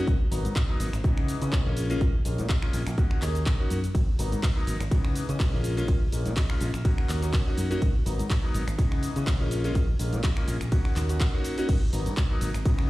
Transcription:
0.07 G#1, kick, closed hi-hat, shaker
0.31 G#1 F#3 A#3 B3 D#4, open hi-hat, shaker
0.45 G#2, closed hi-hat, shaker
0.56 kick, clap, closed hi-hat, shaker
0.69 F#3 A#3 B3 D#4
0.80 G#1, open hi-hat, shaker
0.93 G#1, finger snap, closed hi-hat, shaker
1.04 C#3 E3 G#3 B3 D#4, kick, closed hi-hat, shaker
1.18 finger snap
1.28 open hi-hat, shaker
1.41 C#3 E3 G#3 B3 C#4, closed hi-hat, shaker
1.52 kick, clap, closed hi-hat, shaker
1.66 A#1 G#3 A#3 C#4 F4
1.77 open hi-hat, shaker
1.90 G#3 A#3 C#4 F4, closed hi-hat, shaker
2.01 A#1, kick, closed hi-hat, shaker
2.25 A#1 G#3 A#3 C#4 F4, open hi-hat, shaker
2.38 A#2, closed hi-hat, shaker
2.49 kick, clap, closed hi-hat, shaker
2.62 G#3 A#3 C#4 F4, finger snap
2.73 A#1, open hi-hat, shaker
2.87 A#1, finger snap, closed hi-hat, shaker
2.98 A#3 C#4 D#4 F#4, kick, closed hi-hat, shaker
3.11 finger snap
3.22 D#2 A#3 C#4 D#4 G#4, clap, open hi-hat, shaker
3.35 closed hi-hat, shaker
3.46 kick, clap, open hi-hat, shaker
3.59 A#3 C#4 D#4 F#4
3.70 F#2, open hi-hat, shaker
3.84 closed hi-hat, shaker
3.95 G#1, kick, closed hi-hat, ride, shaker
4.19 G#1 F#3 A#3 B3 D#4, open hi-hat, shaker
4.32 G#2, closed hi-hat, shaker
4.43 kick, clap, closed hi-hat, ride, shaker
4.56 F#3 A#3 B3 D#4
4.67 G#1, open hi-hat, shaker
4.80 G#1, finger snap, closed hi-hat, shaker
4.91 C#3 E3 G#3 B3 D#4, kick, closed hi-hat, ride, shaker
5.05 finger snap
5.15 open hi-hat, shaker
5.28 C#3 E3 G#3 B3 C#4, closed hi-hat, shaker
5.40 kick, clap, closed hi-hat, ride, shaker
5.53 A#1 G#3 A#3 C#4 F4
5.64 open hi-hat, shaker
5.77 G#3 A#3 C#4 F4, closed hi-hat, shaker
5.88 A#1, kick, closed hi-hat, ride, shaker
6.12 A#1 G#3 A#3 C#4 F4, open hi-hat, shaker
6.26 A#2, closed hi-hat, shaker
6.37 kick, clap, closed hi-hat, ride, shaker
6.50 G#3 A#3 C#4 F4, finger snap
6.61 A#1, open hi-hat, shaker
6.74 A#1, finger snap, closed hi-hat, shaker
6.85 A#3 C#4 D#4 F#4, kick, closed hi-hat, ride, shaker
6.98 finger snap
7.09 D#2, clap, open hi-hat, shaker
7.22 A#3 C#4 D#4 F#4, closed hi-hat, shaker
7.33 kick, clap, open hi-hat, ride, shaker
7.46 A#3 C#4 D#4 F#4
7.58 F#2, open hi-hat, shaker
7.70 A#3 C#4 D#4 F#4, closed hi-hat, shaker
7.82 G#1, kick, closed hi-hat, ride, shaker
8.06 G#1 F#3 A#3 B3 D#4, open hi-hat, shaker
8.19 G#2, closed hi-hat, shaker
8.30 kick, clap, closed hi-hat, ride, shaker
8.43 F#3 A#3 B3 D#4
8.54 G#1, open hi-hat, shaker
8.68 G#1, finger snap, closed hi-hat, shaker
8.78 C#3 E3 G#3 B3 D#4, kick, closed hi-hat, ride, shaker
8.92 finger snap
9.03 open hi-hat, shaker
9.16 C#3 E3 G#3 B3 C#4, closed hi-hat, shaker
9.27 kick, clap, closed hi-hat, ride, shaker
9.40 A#1 G#3 A#3 C#4 F4
9.51 open hi-hat, shaker
9.64 G#3 A#3 C#4 F4, closed hi-hat, shaker
9.75 A#1, kick, closed hi-hat, ride, shaker
9.99 A#1 G#3 A#3 C#4 F4, open hi-hat, shaker
10.13 A#2, closed hi-hat, shaker
10.24 kick, clap, closed hi-hat, ride, shaker
10.37 G#3 A#3 C#4 F4, finger snap
10.48 A#1, open hi-hat, shaker
10.61 A#1, finger snap, closed hi-hat, shaker
10.72 A#3 C#4 D#4 F#4, kick, closed hi-hat, ride, shaker
10.85 finger snap
10.96 D#2, clap, open hi-hat, shaker
11.09 A#3 C#4 D#4 F#4, closed hi-hat, shaker
11.20 kick, clap, open hi-hat, ride, shaker
11.34 A#3 C#4 D#4 F#4
11.44 open hi-hat, shaker
11.58 A#3 C#4 D#4 F#4, closed hi-hat, shaker
11.69 G#1, kick, closed hi-hat, crash, ride, shaker
11.93 G#1 F#3 A#3 B3 D#4, open hi-hat, shaker
12.06 G#2, closed hi-hat, shaker
12.17 kick, clap, closed hi-hat, ride, shaker
12.30 F#3 A#3 B3 D#4
12.41 G#1, open hi-hat, shaker
12.54 G#1, finger snap, closed hi-hat, shaker
12.65 C#3 E3 G#3 B3 D#4, kick, closed hi-hat, ride, shaker
12.79 finger snap

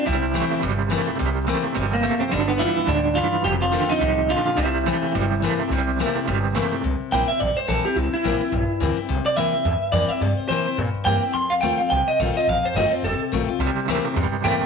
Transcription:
0.06 C2 C3 G3 E4
0.34 C3 E3 A3 C4 E4
0.53 muted upright bass stroke
0.63 G1 G2 C3 G3
0.90 C3 E3 A3 A#3 C4 E4
1.06 C4 E4, muted upright bass stroke
1.19 C2 C3 G3
1.47 C3 E3 A3 A#3 C4 E4
1.63 C4 E4, muted upright bass stroke
1.75 G1 C3 E3 G3
1.93 A#3
2.03 C3 F3 A3
2.20 C4, muted upright bass stroke
2.31 G1 G2 D3 G3 D4
2.48 B3
2.59 G2 E3 G3 B3 E4 F4
2.77 B3 F4, muted upright bass stroke
2.87 D2 G2 A2 D3 D4
3.15 G2 E3 F4
3.32 muted upright bass stroke
3.44 F1 F2 C3 G4
3.62 F4
3.72 F2 D3 D#3 A3 C4 F4
3.89 C4 D#4 F4, muted upright bass stroke
4.01 C2 F2 A2 C3
4.29 F2 A#2 D3 F4
4.45 F4, muted upright bass stroke
4.56 C2 C3 G3 E4
4.86 C3 E3 A3 C4 E4
5.02 muted upright bass stroke
5.15 G1 G2 C3 G3
5.42 C3 E3 A3 A#3 C4 E4
5.59 C4 E4, muted upright bass stroke
5.70 C2 C3 G3
5.99 C3 E3 A3 A#3 C4 E4
6.15 C4 E4, muted upright bass stroke
6.27 G1 G2 C3 G3
6.55 C3 E3 A3 A#3 C4 E4
6.72 C4 E4, muted upright bass stroke
6.84 C2 C3
7.00 muted upright bass stroke
7.11 A#1 E3 A#3 C4 E4 G5
7.28 C4 E4 E5
7.40 A1 G2 D5
7.56 C5, muted upright bass stroke
7.68 A#1 E3 A#3 C4 E4 A4
7.85 C4 E4 G4
7.96 C2 C3 E4
8.13 E4, muted upright bass stroke
8.24 A1 E3 A#3 C4 E4
8.41 C4 E4, muted upright bass stroke
8.52 A#1 G2
8.69 muted upright bass stroke
8.80 D2 E3 A#3 C4 E4
8.97 C4 E4
9.09 C2 C3
9.26 D5, muted upright bass stroke
9.37 D2 E3 A#3 C4 E4 E5
9.52 C4 E4, muted upright bass stroke
9.65 E2 G2
9.82 muted upright bass stroke
9.92 F2 E3 A#3 C4 E4 D5
10.09 C4 E4 E5, muted upright bass stroke
10.20 G2 C3 D5
10.37 C5, muted upright bass stroke
10.49 A2 E3 A#3 C4 E4 C5
10.66 C4 E4, muted upright bass stroke
10.78 G2 A#2
10.95 muted upright bass stroke
11.05 G2 E3 A#3 C4 E4 G5
11.23 C4 E4
11.33 F2 C6
11.50 F5, muted upright bass stroke
11.61 D#2 D#3 A3 C4 F4 G5
11.78 C4 F4 F5, muted upright bass stroke
11.90 C2 C3 G5
12.07 D#5, muted upright bass stroke
12.19 A#1 D#3 A3 C4 F4 F5
12.36 C4 F4 D#5
12.47 A1 F2 F5
12.63 C5, muted upright bass stroke
12.74 G1 D#3 A3 C4 F4 D#5
12.92 C4 F4 C5
13.03 F1 C3 A4
13.19 muted upright bass stroke
13.32 A1 D#3 A3 C4 F4
13.48 C4 F4, muted upright bass stroke
13.59 C2 C3 G3
13.75 muted upright bass stroke
13.87 D2 C3 E3 A3 A#3 C4 E4
14.05 C4 E4
14.16 E2 G2 C3 G3
14.32 muted upright bass stroke
14.44 A2 C3 E3 A3 A#3 C4 E4 G5
14.61 E4, muted upright bass stroke

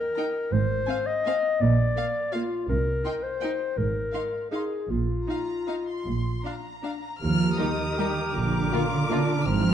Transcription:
Already playing: A#4
0.15 D#4 G5 A#5
0.52 G#1 G#2 C5
0.87 C4 F5 G#5
1.06 D#5
1.25 C4 F5 G#5
1.61 A#1 A#2 D5
1.96 A#3 F5
2.33 A#3 F4 F5
2.69 C2 C3 A#4
3.05 D#4 G5 C6
3.23 C5
3.41 D#4 G5 C6
3.77 G#1 G#2 A#4
4.13 D#4 F5 C6
4.51 D#4 G#4 F5 C6
4.90 A#1 A#2 F4
5.27 D#4 F5 A#5
5.67 D#4 F5
5.88 C6
6.06 A#1 A#2
6.44 D4 F5 A#5
6.83 D4 F5
7.20 D#2 F3 G4 A#4 A#5 F6
7.58 D#3 G3 A#3 D#4 G4 A#4 D#6
7.97 G3 A#3 D#4 G4 A#4
8.34 A#1 D3 F4 D6
8.71 A#3 F4 A#4
9.09 A#3 D4 F4 A#4
9.45 G#1 F3 C4 D4 A#4 A#5 F6

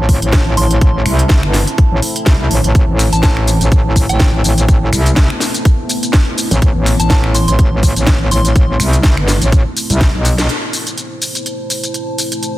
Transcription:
Already playing: A1 A3 C4 E4 C5 A5
0.09 kick, open hi-hat
0.22 A1, closed hi-hat
0.32 kick, snare, closed hi-hat
0.57 A1 C6, open hi-hat
0.71 closed hi-hat
0.81 kick, closed hi-hat
1.06 C2, finger snap, open hi-hat
1.19 closed hi-hat
1.29 kick, snare, closed hi-hat
1.43 G1, finger snap
1.53 snare, open hi-hat
1.67 closed hi-hat
1.78 kick, closed hi-hat
1.92 A1
2.02 open hi-hat
2.16 closed hi-hat
2.26 C2, kick, snare, closed hi-hat
2.51 A1, open hi-hat
2.64 A1, closed hi-hat
2.75 A1 B3, kick, closed hi-hat, shaker
2.88 A1
2.99 finger snap, open hi-hat, shaker
3.13 A1 A5, closed hi-hat, shaker
3.23 A5, kick, snare, closed hi-hat, shaker
3.37 finger snap
3.48 open hi-hat, shaker
3.61 A1, closed hi-hat, shaker
3.72 kick, closed hi-hat, shaker
3.96 kick, open hi-hat, shaker
4.09 A1 G5, closed hi-hat, shaker
4.20 kick, snare, closed hi-hat, shaker
4.44 A1, open hi-hat, shaker
4.58 closed hi-hat, shaker
4.68 kick, closed hi-hat, shaker
4.93 C2, finger snap, open hi-hat, shaker
5.06 closed hi-hat, shaker
5.16 kick, snare, closed hi-hat, shaker
5.30 finger snap
5.40 snare, open hi-hat, shaker
5.54 closed hi-hat, shaker
5.65 kick, closed hi-hat, shaker
5.89 open hi-hat, shaker
6.03 closed hi-hat, shaker
6.13 kick, snare, closed hi-hat, shaker
6.38 open hi-hat, shaker
6.51 A1, closed hi-hat, shaker
6.62 A1, kick, closed hi-hat, shaker
6.75 A1
6.86 finger snap, open hi-hat, shaker
7.00 A1 A5, closed hi-hat, shaker
7.10 A5, kick, snare, closed hi-hat, shaker
7.24 finger snap
7.35 C6, open hi-hat, shaker
7.48 A1 C6, closed hi-hat, shaker
7.59 kick, closed hi-hat, shaker
7.83 kick, open hi-hat, shaker
7.96 A1, closed hi-hat, shaker
8.07 kick, snare, closed hi-hat, shaker
8.31 A1 C6, open hi-hat, shaker
8.45 closed hi-hat, shaker
8.56 kick, closed hi-hat, shaker
8.80 C2, finger snap, open hi-hat, shaker
8.93 closed hi-hat, shaker
9.03 kick, snare, closed hi-hat, shaker
9.17 G1, finger snap
9.28 snare, open hi-hat, shaker
9.42 A1, closed hi-hat, shaker
9.52 kick, closed hi-hat, shaker
9.77 open hi-hat, shaker
9.90 C2, closed hi-hat, shaker
10.01 kick, snare, closed hi-hat, shaker
10.14 B1
10.25 open hi-hat, shaker
10.38 snare, closed hi-hat, shaker
10.49 A3 C4 E4 C5, closed hi-hat, shaker
10.71 C5, open hi-hat, shaker
10.87 closed hi-hat, shaker
10.98 closed hi-hat, shaker
11.14 A5
11.22 open hi-hat, shaker
11.35 closed hi-hat, shaker
11.46 closed hi-hat, shaker
11.70 open hi-hat, shaker
11.84 closed hi-hat, shaker
11.94 closed hi-hat, shaker
12.18 open hi-hat, shaker
12.32 closed hi-hat, shaker
12.43 closed hi-hat, shaker

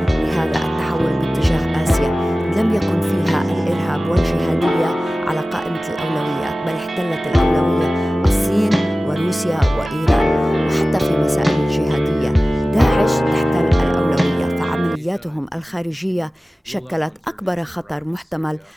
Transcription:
Already playing: D#3 F3 A3 C4 D#4 F#4 A4
0.07 D#2 F#4, kick, closed hi-hat
0.32 D#4
0.54 F3 F#4, cross-stick, closed hi-hat
0.78 A3
0.99 C2 D#4
1.23 A3
1.44 E2 F#4, kick, closed hi-hat
1.69 D#4
1.87 F2 E3 C4 E4, kick, closed hi-hat
1.91 F2 C4 G4 A4
2.14 E3
2.36 A3
2.58 E3
2.81 G2 C4, closed hi-hat
3.04 A3
3.26 F2 C4, cross-stick, closed hi-hat
3.49 E3
3.72 A3
3.94 E3
4.16 E2 C4, kick, closed hi-hat
4.39 A3
4.61 F3 C4 D#4 F#4
4.66 F#4 A4
4.84 A3
5.06 D#4
5.30 A3
5.52 F#4
5.75 D#4
5.98 F3 F#4
6.20 A3
6.43 D#4
6.66 A3
6.89 F#4
7.12 D#4
7.33 F2 F3 C4 E4, kick, closed hi-hat
7.38 G4 A4
7.81 E4
8.26 G2 A3, kick, closed hi-hat
8.71 E4, snare, closed hi-hat
9.16 A3
9.62 D2 D4, kick, closed hi-hat
9.86 E4
10.06 D#2 D#3 F3 D4 F4, kick, closed hi-hat
10.11 G4 G#4
10.20 A4
10.54 C4
10.76 D4
10.99 D2 A3, closed hi-hat
11.45 D4, snare, closed hi-hat
11.91 A3
12.35 D4, kick, closed hi-hat
12.79 D#2 C3 D#3 D#4 G4 G#4, kick, closed hi-hat
12.84 A#4 B4
12.92 C5
13.27 C4
13.71 F2 A#3, kick, closed hi-hat
14.17 C4, snare, closed hi-hat
14.63 A#3

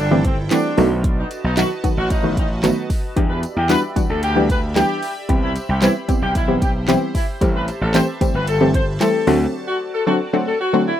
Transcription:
Already playing: G1 E4 A4 C5 G5
0.00 D4
0.11 E3 G3 A3 C4 G4
0.24 C4, kick, closed hi-hat
0.51 E3 G3 A3 C4 D4 F#4, clap, closed hi-hat, tambourine
0.77 B1 D#3 F#3 A3 B3 F#4 B4 D#5 A5, open hi-hat, tambourine
1.04 kick, closed hi-hat
1.18 D#4
1.31 closed hi-hat, tambourine
1.44 B1 D#4
1.57 D#3 F#3 A3 B3 F#4, clap, closed hi-hat, tambourine
1.84 D#3 F#3 A3 B3 F#4, kick, closed hi-hat, tambourine
1.97 A1 F#4
2.10 D#4, kick, closed hi-hat, tambourine
2.23 D#3 F#3 A3 B3 F#4
2.37 D#4, kick, closed hi-hat
2.63 D#3 F#3 A3 B3 F#4, clap, closed hi-hat, tambourine
2.90 kick, open hi-hat, tambourine
3.16 E2 E3 G3 B3 D4 G4 D5 E5 B5, kick, closed hi-hat
3.30 B4
3.43 closed hi-hat, tambourine
3.56 E2 G4
3.69 E3 G3 B3 D4 F#4 B4, clap, closed hi-hat, tambourine
3.96 E3 G3 B3 D4 F#4, kick, closed hi-hat, tambourine
4.10 D2 A4
4.23 G4, closed hi-hat, tambourine
4.36 E3 G3 B3 D4 G4
4.49 B4, kick, closed hi-hat, tambourine
4.76 E3 G3 B3 D4 G4, clap, closed hi-hat, tambourine
5.03 open hi-hat, tambourine
5.29 C2 E3 G3 B3 C4 G4 C5, kick, closed hi-hat
5.42 E4
5.56 closed hi-hat, tambourine
5.69 C2 G4
5.82 E3 G3 B3 C4 E4 G4, clap, closed hi-hat, tambourine
6.08 E3 G3 B3 C4 G4, kick, closed hi-hat, tambourine
6.22 B1 G4
6.35 E4, kick, closed hi-hat, tambourine
6.48 E3 G3 B3 C4 G4
6.62 G4, kick, closed hi-hat, tambourine
6.88 E3 G3 B3 C4 G4, clap, closed hi-hat, tambourine
7.15 E4, kick, open hi-hat, tambourine
7.41 A1 E3 G3 A3 C4 G4 E5 A5, kick, closed hi-hat, tambourine
7.55 B4
7.68 closed hi-hat, tambourine
7.81 A1 A4
7.94 E3 G3 A3 C4 G4 C5, clap, closed hi-hat, tambourine
8.21 E3 G3 A3 C4 G4, kick, closed hi-hat, tambourine
8.34 G1 B4
8.47 A4, closed hi-hat, tambourine
8.61 E3 G3 A3 C4 G4
8.74 C5, kick, closed hi-hat
9.00 E3 G3 A3 C4 G4 A4, clap, closed hi-hat, tambourine
9.27 D2 D3 F#3 A3 C4 F#4 D5, open hi-hat, tambourine
9.67 F#4
9.94 A4
10.07 D3 F#3 A3 C4 F#4 A4
10.33 D3 F#3 A3 C4 F#4
10.47 A4
10.60 F#4
10.73 D3 F#3 A3 C4 F#4
10.86 E4

